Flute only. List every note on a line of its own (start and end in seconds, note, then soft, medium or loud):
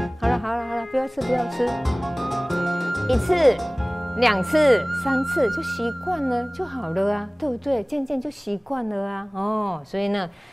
0.23 0.35 G#5 medium
1.21 1.39 F5 medium
1.38 1.53 G#5 medium
1.51 1.84 A#5 medium
1.85 1.91 C6 medium
2.02 2.08 C#6 medium
2.17 2.47 D#6 medium
2.50 3.41 F6 loud
3.78 7.10 F6 medium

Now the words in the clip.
好了好了好了，不要吃不要吃，一次、两次、三次就习惯了就好了啊，对不对？渐渐就习惯了啊，哦，所以呢。